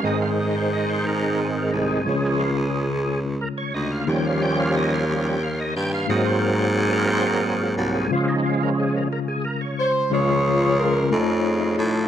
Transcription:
<<
  \new Staff \with { instrumentName = "Saxophone section" } { \time 6/8 \key des \major \tempo 4. = 60 << { r2. | r2. | r2. | r2. |
r2 r8 c''8 | des''4 bes'8 a'8 gis'8 a'8 | } \\ { r2. | r2. | r2. | r2. |
r2. | <f' aes'>4. <cis' ees'>4. | } >> }
  \new Staff \with { instrumentName = "Tonewheel organ" } { \time 6/8 \key des \major ees''16 f''16 ees''16 c''16 ees''16 c''16 bes'8 aes'16 bes'16 aes'8~ | aes'8 f'16 aes'4 r16 bes'16 des''16 ees''16 f''16 | g''16 f''16 g''16 f''16 ees''16 f''8 g''16 f''16 ees''16 g''16 f''16 | ees''16 c''16 bes'16 c''16 aes'16 bes'16 c''16 bes'16 aes'16 f'16 ges'16 aes'16 |
f'16 ees'16 f'16 bes'16 aes'16 bes'16 bes'16 aes'16 bes'16 des''8 r16 | <f f'>2. | }
  \new Staff \with { instrumentName = "Tonewheel organ" } { \clef bass \time 6/8 \key des \major <ees aes c'>2. | <f aes des'>8 r2 r8 | <f g des'>4. <f g des'>8 r4 | <ges bes c'>2. |
<f aes des'>4. r4. | aes4. <a ees'>4. | }
  \new Staff \with { instrumentName = "Tine electric piano" } { \time 6/8 \key des \major <aes c' ees' bes' c''>2. | <aes des' f' des''>2. | <bes ees' g' des''>2. | <aes ees' ges' c''>2. |
<aes des' f' f''>2. | <aes des' f' aes' c'' des''>4. <a ees' f' c'' cis'' gis''>4. | }
  \new Staff \with { instrumentName = "Tine electric piano" } { \clef bass \time 6/8 \key des \major aes,4. r4. | des4. r4. | ees4. r4. | aes,4. r4. |
des4. r4. | des4. r4. | }
  \new Staff \with { instrumentName = "Baritone saxophone" } { \clef bass \time 6/8 \key des \major aes,2~ aes,8 c,8 | des,2 r8 d,8 | ees,2~ ees,8 g,8 | aes,2~ aes,8 c,8 |
r2. | des,4. f,4 a,8 | }
>>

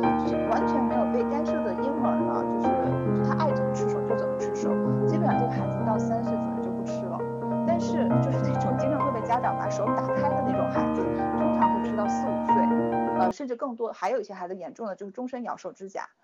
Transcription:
<<
  \new Staff \with { instrumentName = "Upright piano" } { \time 3/4 \key c \phrygian \tempo 4 = 68 << { g''8 r2 r8 | g''8 r2 r8 | g''8 r2 r8 | r4 c'''8 r4. |
r4 bes''8 r4. | } \\ { \tuplet 3/2 { r8 ees''8 bes'8 ees''8 bes'8 ees''8 bes'8 ees''8 bes'8 } | \tuplet 3/2 { r8 c''8 aes'8 c''8 aes'8 c''8 aes'8 c''8 aes'8 } | \tuplet 3/2 { r8 ees''8 bes'8 ees''8 bes'8 ees''8 bes'8 ees''8 bes'8 } | ees''16 c''16 g''16 ees''8 c''16 g''16 ees''16 c'''16 c''16 g''16 ees''16 |
ees''16 bes'16 g''16 ees''8 bes'16 g''16 ees''16 bes''16 bes'16 g''16 ees''16 | } >> }
  \new Staff \with { instrumentName = "Upright piano" } { \clef bass \time 3/4 \key c \phrygian ees,16 bes,16 bes8 r4 r16 bes16 bes,16 bes16 | f,16 c16 aes8 r4 r16 aes16 c16 aes16 | c,16 g,16 bes8 r4 r16 bes16 g,16 bes16 | \tuplet 3/2 { c,8 g,8 c'8~ } c'16 r8. \tuplet 3/2 { c'8 g,8 c'8 } |
\tuplet 3/2 { ees,8 bes,8 bes8~ } bes16 r8. \tuplet 3/2 { bes8 bes,8 bes8 } | }
>>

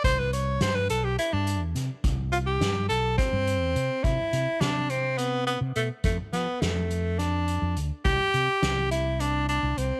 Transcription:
<<
  \new Staff \with { instrumentName = "Tenor saxophone" } { \time 7/8 \key c \major \tempo 4 = 105 c''16 b'16 des''8 c''16 b'16 a'16 g'16 e'16 d'8 r8. | r8 f'16 g'8. a'8 c'4. | e'4 d'8 c'8 b8 b8 a8 | a8 b8 a4 d'4 r8 |
g'4. e'8 d'8 d'8 c'8 | }
  \new Staff \with { instrumentName = "Fretless electric bass" } { \clef bass \time 7/8 \key c \major c,4 g,8 b,,8 r16 g,8 e,16 c16 r16 | c,4 g,8 b,,8 r16 g,8 e,16 c16 r16 | c16 r16 c16 r16 c4.~ c16 c16 b,16 r16 | f,16 r16 f16 r16 f,4.~ f,16 f,16 d,16 r16 |
c,16 r16 c16 r16 c,4.~ c,16 c,16 c,16 r16 | }
  \new DrumStaff \with { instrumentName = "Drums" } \drummode { \time 7/8 <hh bd>8 hh8 <hh sn>8 hh8 hh8 hh8 <hh sn>8 | <hh bd>8 hh8 <hh sn>8 hh8 <hh bd>8 hh8 hh8 | <hh bd>8 <hh sn>8 <hh sn>8 hh8 hh8 hh8 hh8 | <hh bd>8 <hh sn>8 <hh sn>8 hh8 <hh sn>8 hh8 hh8 |
<hh bd>8 hh8 <hh sn>8 <hh sn>8 hh8 hh8 hh8 | }
>>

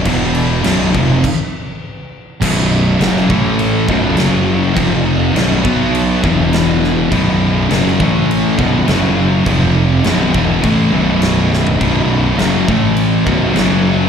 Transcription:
<<
  \new Staff \with { instrumentName = "Distorted electric guitar" } { \clef bass \time 4/4 \key a \dorian \tempo 4 = 102 <e, b, e>4 <b,, fis, b,>8 <eis, c eis>8 r2 | <b,, fis, b,>4 <fis, cis fis>8 <a, e a>4 <b,, fis, b,>8 <fis, cis fis>4 | <f, c f>4 <b,, fis, b,>8 <b, fis b>4 <e, b, e>4. | <b,, fis, b,>4 <fis, cis fis>8 <a, e a>4 <b,, fis, b,>8 <fis, cis fis>4 |
<f, c f>4 <b,, fis, b,>8 <e, b, e>8 <a, e a>8 <b,, fis, b,>4. | <b,, fis, b,>4 <fis, cis fis>8 <a, e a>4 <b,, fis, b,>8 <fis, cis fis>4 | }
  \new Staff \with { instrumentName = "Distorted electric guitar" } { \clef bass \time 4/4 \key a \dorian <e, b, e>4 <b,, fis, b,>8 <eis, c eis>8 r2 | <b,, fis, b,>4 <fis, cis fis>8 <a, e a>4 <b,, fis, b,>8 <fis, cis fis>4 | <f, c f>4 <b,, fis, b,>8 <b, fis b>4 <e, b, e>4. | <b,, fis, b,>4 <fis, cis fis>8 <a, e a>4 <b,, fis, b,>8 <fis, cis fis>4 |
<f, c f>4 <b,, fis, b,>8 <e, b, e>8 <a, e a>8 <b,, fis, b,>4. | <b,, fis, b,>4 <fis, cis fis>8 <a, e a>4 <b,, fis, b,>8 <fis, cis fis>4 | }
  \new Staff \with { instrumentName = "Distorted electric guitar" } { \clef bass \time 4/4 \key a \dorian <e, b, e>4 <b,, fis, b,>8 <eis, c eis>8 r2 | <b,, fis, b,>4 <fis, cis fis>8 <a, e a>4 <b,, fis, b,>8 <fis, cis fis>4 | <f, c f>4 <b,, fis, b,>8 <b, fis b>4 <e, b, e>4. | <b,, fis, b,>4 <fis, cis fis>8 <a, e a>4 <b,, fis, b,>8 <fis, cis fis>4 |
<f, c f>4 <fis, b,>8 <e, b, e>8 <a, e a>8 <b,, fis, b,>4. | <b,, fis, b,>4 <fis, cis fis>8 <a, e a>4 <b,, fis, b,>8 <fis, cis fis>4 | }
  \new Staff \with { instrumentName = "Fingered electric bass" } { \clef bass \time 4/4 \key a \dorian e,,4 b,,,8 eis,,8 r2 | b,,,4 fis,,8 a,,4 b,,,8 fis,,4 | f,,4 b,,,8 b,,4 e,,4. | b,,,4 fis,,8 a,,4 b,,,8 fis,,4 |
f,,4 b,,,8 e,,8 a,,8 b,,,4. | b,,,4 fis,,8 a,,4 b,,,8 fis,,4 | }
  \new DrumStaff \with { instrumentName = "Drums" } \drummode { \time 4/4 <cymc bd>8 cymc8 <cymc sn>8 <cymc bd>8 <cymc bd>4 r4 | <cymc bd>4 <cymc sn>16 sn16 bd8 cymc8 bd8 <cymc sn>4 | <cymc bd>4 <cymc sn>8 bd8 cymc8 bd8 <cymc sn>8 sn8 | <cymc bd>4 <cymc sn>16 sn16 bd8 cymc8 bd8 <cymc sn>4 |
<cymc bd>4 <cymc sn>8 bd8 <cymc bd>4 <cymc sn>8 sn16 tomfh16 | <cymc bd>4 <cymc sn>8 bd8 cymc8 bd8 <cymc sn>4 | }
>>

